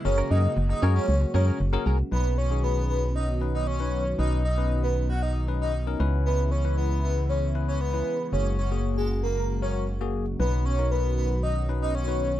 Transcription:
Already playing: analog synth pad C#3 G#3
0.05 fm bass F#1, analog synth pad F#3 A#3 F#4, tine electric piano C#4 F#4 G#4 A#4, digital synth lead C#5, muted clean electric guitar stroke
0.18 clean electric guitar C#4 G#4 A#4
0.31 fm bass F#2, clean electric guitar C#4 G#4 A#4, digital synth lead D#5
0.44 muted clean electric guitar stroke
0.57 fm bass F#1, muted clean electric guitar stroke
0.69 digital synth lead D#5, muted clean electric guitar stroke
0.82 fm bass F#2, tine electric piano C#4 F#4 G#4 C#5, clean electric guitar C#4 G#4 A#4
0.95 clean electric guitar C#4 G#4 A#4, digital synth lead C#5
1.08 fm bass C#2
1.21 muted clean electric guitar stroke
1.34 fm bass F#2, tine electric piano C#4 F#4 G#4 C#5, clean electric guitar C#4 G#4 A#4, digital synth lead C#5
1.47 clean electric guitar C#4 G#4 A#4
1.60 fm bass F#1, muted clean electric guitar stroke
1.73 tine electric piano C#4 F#4 G#4 A#4, clean electric guitar C#4 G#4 A#4
1.86 fm bass C2, clean electric guitar C#4 G#4 A#4
1.99 muted clean electric guitar stroke
2.12 fm bass B1, analog synth pad D#3 F#3 B3 C#4 F#4, tine electric piano C#4 D#4 B4, digital synth lead B4
2.38 digital synth lead C#5
2.50 tine electric piano C#4 D#4 G#4
2.64 digital synth lead B4
2.89 digital synth lead B4
3.16 digital synth lead D#5
3.41 tine electric piano C#4 D#4 B4
3.54 digital synth lead D#5
3.67 digital synth lead C#5
3.80 tine electric piano C#4 D#4 B4
4.19 fm bass B1, tine electric piano C#4 D#4 B4, analog synth pad D#4, digital synth lead D#5
4.45 digital synth lead D#5
4.57 tine electric piano C#4 D#4 B4
4.83 digital synth lead B4
5.10 digital synth lead F#5
5.23 digital synth lead D#5
5.48 tine electric piano C#4 D#4 B4
5.61 digital synth lead D#5
5.87 tine electric piano C#4 D#4 A#4
6.00 fm bass C#2, analog synth pad C#3 E3 G#3 E4, tine electric piano C#4 E4 B4
6.26 digital synth lead B4
6.51 digital synth lead C#5
6.64 tine electric piano C#4 E4 B4
6.77 digital synth lead B4
7.03 digital synth lead B4
7.29 digital synth lead C#5
7.55 tine electric piano C#4 E4 B4
7.68 digital synth lead C#5
7.81 digital synth lead B4
7.94 tine electric piano C#4 E4 B4
8.33 fm bass F#1, analog synth pad F#3 A#3 F#4, tine electric piano A#3 F#4 G#4, digital synth lead C#5
8.59 digital synth lead C#5
8.71 tine electric piano A#3 F#4 G#4
8.97 digital synth lead G#4
9.23 digital synth lead A#4
9.62 tine electric piano A#3 F#4 A#4, digital synth lead C#5
10.01 tine electric piano A#3 F#4 G#4
10.39 fm bass B1, analog synth pad D#3 B3 C#4, tine electric piano C#4 D#4 B4, digital synth lead B4
10.66 digital synth lead C#5
10.78 tine electric piano C#4 D#4 A#4
10.92 digital synth lead B4
11.17 digital synth lead B4
11.43 digital synth lead D#5
11.69 tine electric piano C#4 D#4 B4
11.82 digital synth lead D#5
11.95 digital synth lead C#5
12.08 tine electric piano C#4 D#4 B4

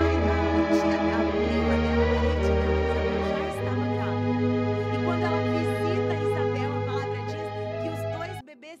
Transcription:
Already playing: double bass section E2, viola section E4, cello section G#4, violin section D5 G#5
0.21 viola section G#3, cello section E4, violin section D5 G#5
1.29 double bass section D#2, viola section A#3, cello section G#4, violin section C#5 D#5 G5
1.66 cello section A#4
2.02 cello section B4
2.39 viola section G3, cello section A#4, violin section C#5 D#5 G5
3.18 cello section G4
3.58 double bass section G#1, viola section B3, cello section G#4, violin section B4 D#5 G#5
4.80 violin section D#5
6.05 violin section B4
7.30 violin section D#5
7.70 violin section E5
8.12 violin section F#5

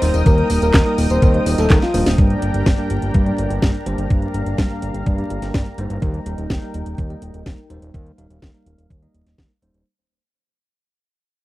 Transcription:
Already playing: analog synth pad A#4 D#5 G5 D#6, soft synth lead C5
0.02 analog synth bass D#1, tine electric piano G3 A#3 D#4 C5, open hi-hat, tambourine
0.14 analog synth bass D#1, closed hi-hat, tambourine
0.26 analog synth bass D#2, soft synth lead A#4, kick, closed hi-hat, tambourine
0.38 closed hi-hat
0.50 analog synth bass D#1, tine electric piano G3 A#3 D#4 A#4, open hi-hat, tambourine
0.62 analog synth bass D#1, soft synth lead A#4, closed hi-hat, tambourine
0.74 analog synth bass D#2, kick, snare, clap, closed hi-hat, tambourine
0.86 tine electric piano G3 A#3 D#4 A#4, closed hi-hat
0.98 analog synth bass D#1, open hi-hat, tambourine
1.10 analog synth bass D#1, soft synth lead C5, closed hi-hat, tambourine
1.22 analog synth bass D#2, kick, closed hi-hat, tambourine
1.34 tine electric piano G3 A#3 D#4 D#5, closed hi-hat
1.46 analog synth bass D#1, open hi-hat, tambourine
1.58 analog synth bass D#1, soft synth lead A4, snare, closed hi-hat, tambourine
1.70 analog synth bass D#2, tine electric piano G3 A#3 D#4 A#4, kick, snare, clap, closed hi-hat, tambourine
1.82 soft synth lead F4, snare, closed hi-hat
1.94 analog synth bass D#1, tine electric piano G2 G3 A#3 D4 C5, open hi-hat, tambourine
2.06 analog synth bass D#1, snare, open hi-hat, tambourine
2.18 analog synth bass G2, analog synth pad D4 G4 A#4 G5 A#5, kick, closed hi-hat
2.30 closed hi-hat
2.42 analog synth bass G1, tine electric piano G2 G3 A#3 D4 A#4, closed hi-hat
2.54 analog synth bass G1, closed hi-hat
2.66 analog synth bass G2, kick, snare, closed hi-hat
2.78 tine electric piano G2 G3 A#3 D4 A#4, closed hi-hat
2.90 analog synth bass G1, closed hi-hat
3.02 analog synth bass G1, closed hi-hat
3.14 analog synth bass G2, kick, closed hi-hat
3.26 tine electric piano G2 G3 A#3 D4 D5, closed hi-hat
3.38 analog synth bass G1, closed hi-hat
3.50 analog synth bass G1, closed hi-hat
3.62 tine electric piano G2 G3 A#3 D4 A#4, analog synth bass G2, kick, snare, closed hi-hat
3.74 closed hi-hat
3.86 analog synth bass G1, tine electric piano G2 G3 A#3 D4 C5, closed hi-hat
3.98 analog synth bass G1, closed hi-hat
4.10 analog synth bass G2, analog synth pad F5, kick, closed hi-hat
4.22 closed hi-hat
4.34 analog synth bass G1, tine electric piano G2 G3 A#3 D4 A#4, closed hi-hat
4.46 analog synth bass G1, closed hi-hat
4.58 analog synth bass G2, kick, snare, closed hi-hat
4.70 tine electric piano G2 G3 A#3 D4 A#4, closed hi-hat
4.82 analog synth bass G1, closed hi-hat
4.94 analog synth bass G1, closed hi-hat
5.06 analog synth bass G2, kick, closed hi-hat
5.18 tine electric piano G2 G3 A#3 D4 D5, closed hi-hat
5.30 analog synth bass G1, closed hi-hat
5.42 analog synth bass G1, snare, closed hi-hat
5.54 analog synth bass G2, tine electric piano G2 G3 A#3 D4 A#4, kick, snare, closed hi-hat
5.66 closed hi-hat
5.78 analog synth bass G1, tine electric piano G3 A#3 D#4 C5, closed hi-hat
5.90 analog synth bass G1, closed hi-hat
6.02 analog synth bass D#2, analog synth pad D#4 A#4 G5, kick, closed hi-hat
6.14 closed hi-hat
6.26 analog synth bass D#1, tine electric piano G3 A#3 D#4 A#4, closed hi-hat
6.38 analog synth bass D#1, closed hi-hat
6.50 analog synth bass D#2, kick, snare, closed hi-hat
6.62 tine electric piano G3 A#3 D#4 A#4, closed hi-hat
6.74 analog synth bass D#1, closed hi-hat
6.86 analog synth bass D#1, closed hi-hat
6.98 analog synth bass D#2, kick, closed hi-hat
7.10 tine electric piano G3 A#3 D#4 D#5, closed hi-hat
7.22 analog synth bass D#1, closed hi-hat
7.34 analog synth bass D#1, closed hi-hat
7.46 analog synth bass D#2, tine electric piano G3 A#3 D#4 A#4, kick, snare, closed hi-hat
7.58 closed hi-hat
7.70 analog synth bass D#1, tine electric piano G3 A#3 D#4 C5, closed hi-hat
7.82 analog synth bass D#1, closed hi-hat
7.94 analog synth bass D#2, analog synth pad F5, kick, closed hi-hat
8.06 closed hi-hat
8.18 analog synth bass D#1, tine electric piano G3 A#3 D#4 A#4, closed hi-hat
8.30 analog synth bass D#1, closed hi-hat
8.42 analog synth bass D#2, kick, snare, closed hi-hat
8.54 tine electric piano G3 A#3 D#4 A#4, closed hi-hat
8.66 analog synth bass D#1, closed hi-hat
8.78 analog synth bass D#1, closed hi-hat
8.90 analog synth bass D#2, kick, closed hi-hat
9.02 tine electric piano G3 A#3 D#4 D#5, closed hi-hat
9.14 analog synth bass D#1, closed hi-hat
9.26 analog synth bass D#1, snare, closed hi-hat
9.38 analog synth bass D#2, tine electric piano G3 A#3 D#4 A#4, kick, snare
9.62 analog synth bass D#1, tine electric piano G3 A#3 D#4 C5, closed hi-hat
9.74 analog synth bass D#1, closed hi-hat

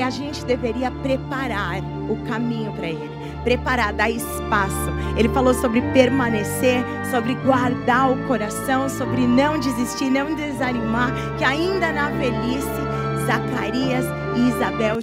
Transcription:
Already playing: harp A2 C#4 G4, viola section C#4, clarinet E4, violin section G5 A5
0.18 double bass section D2, cello section D3, harp D3, viola section D4, clarinet E4, violin section F5 A5
0.70 harp D4, viola section D4, violin section F5 A5
1.23 double bass section D2, cello section D3, clarinet D4, viola section F4, harp A4
1.73 harp D4, violin section F5 A5
1.93 viola section G4
2.25 double bass section D2, cello section D3, harp A3, viola section A4
2.73 harp D4, violin section F5 A5
2.91 viola section A#4
3.20 double bass section D2, cello section D3, harp A4, viola section A4
3.69 harp D4, violin section F5 A5
3.87 viola section G4
4.16 double bass section D2, harp D3, french horn section D3 D4, cello section D3, viola section D4, clarinet F4, violin section F5 D6, oboe A5, flute D6
4.38 harp A3
4.59 harp D4, violin section G5, oboe G5
4.80 harp F4
4.99 viola section G4, harp A4, oboe F5, violin section A5 C6, flute C6
5.20 harp F4
5.40 harp D4, viola section F4, clarinet G4, oboe A5
5.59 harp A3
5.78 double bass section G1, cello section G2, harp G2, french horn section D3 D4, viola section E4, clarinet A#4, violin section G5 A#5, oboe G5, flute A#5
6.00 harp D3
6.21 harp A#3, viola section D4, oboe F5
6.42 harp D4
6.61 harp G4, violin section G5 A#5, oboe G5, flute D6
7.03 harp A#3, violin section C6
7.23 harp D3
7.42 double bass section A1, harp A2, cello section A2, french horn section E3 C#4, viola section C#4, clarinet A4, violin section E5 C#6, oboe A5, flute C#6
7.63 harp E3
7.83 harp A3, viola section C#4, flute C#6
8.03 harp C#4
8.23 harp E4, viola section E4, violin section C#5 C#6, flute E6
8.43 harp C#4
8.63 harp A3, viola section E4, clarinet G4
8.83 harp E3
9.01 double bass section A#1, cello section A#2, harp A#2, french horn section G3 D4, viola section D4, clarinet F4, violin section D5 A#5, oboe A#5, flute D6
9.23 harp G3
9.42 clarinet E4
9.62 harp D4
9.80 clarinet G4, harp G4, violin section G5 A#5, oboe A#5
10.00 harp D4
10.18 harp A#3, violin section F5
10.39 harp G3
10.55 double bass section C#2, cello section C#3, harp C#3, french horn section G3 E4, viola section C#4, clarinet A4, violin section E5, oboe A5, flute C#6
10.77 harp G3
10.96 harp A3, viola section E4, oboe G5
11.16 harp E4
11.33 harp G4, violin section E5 A5, oboe E5, flute C#6
11.54 harp E4
11.72 harp A3, clarinet A#4, violin section G5
11.93 harp G3
12.12 harp C#3, french horn section G3 E4, clarinet A4, oboe E5, violin section A5 C#6, flute E6
12.33 harp A3
12.53 harp G3, oboe F5
12.73 harp E4
12.93 harp G4, violin section G5 C#6, oboe G5
13.15 harp E4
13.36 harp A3, violin section A5, oboe A5
13.60 harp G3
13.81 double bass section D2, harp D3, cello section D3, french horn section F3 F4, viola section F4, clarinet D5, violin section F5 A5, oboe F5, flute D6
14.03 harp A3
14.24 harp D4, viola section G4
14.43 harp F4
14.62 viola section F4, harp A4, violin section F5 D6, oboe F5
14.82 harp F4

